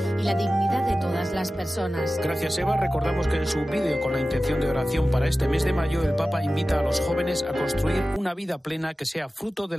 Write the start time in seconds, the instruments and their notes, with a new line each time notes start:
Already playing: upright bass G2
0.03 grand piano A#3 D#4 F4 G#4
0.25 grand piano A#3 C#4 F4 G4, vibraphone F5
0.47 vibraphone G5
0.68 grand piano A#3 C#4 F4 G4
0.89 upright bass F#2, vibraphone D#5
1.00 grand piano A#3 C#4 F4 G4
1.11 grand piano A#3 D#4 E4 G#4
1.33 upright bass F#2
1.54 upright bass F2
1.76 vibraphone A#4
1.96 grand piano A#3 D#4 G4 G#4, vibraphone C5
2.17 grand piano A#3 D#4 G4 G#4, vibraphone D#5
2.60 upright bass C2, vibraphone G5
2.82 vibraphone F5
3.02 grand piano A#3 D#4 G4 G#4, vibraphone D#5
3.23 upright bass D2, grand piano A#3 D#4 G4 G#4
3.45 grand piano A#3 D#4 G4 G#4
3.67 grand piano C4 D4 F4 G#4, vibraphone D5
3.89 vibraphone C5
4.10 grand piano C4 D4 F4 G#4
4.31 upright bass G1, vibraphone B4
4.43 grand piano C4 D4 F4 G#4
4.54 grand piano B3 D4 F4 G4
4.75 upright bass B1
4.96 upright bass C2
5.17 vibraphone G4
5.39 grand piano A#3 D4 D#4 G4, vibraphone G#4
5.54 vibraphone A4
5.60 grand piano A#3 D4 D#4 G4, vibraphone A#4
6.03 upright bass G2, vibraphone D5
6.25 vibraphone F5
6.46 grand piano A#3 D4 D#4 G4, vibraphone D#5
6.66 upright bass D2, grand piano A#3 D4 D#4 G4, vibraphone D5
6.88 grand piano A#3 D4 D#4 G4, vibraphone C5
7.10 grand piano C4 D4 F4 G#4
7.53 grand piano C4 D4 F4 G#4
7.74 upright bass G1
7.85 grand piano C4 D4 F4 G#4
7.95 grand piano B3 D4 F4 G4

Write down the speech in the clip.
y la dignidad de todas las personas. Gracias, Eva. Recordamos que en su vídeo con la intención de oración para este mes de mayo, el Papa invita a los jóvenes a construir una vida plena que sea fruto de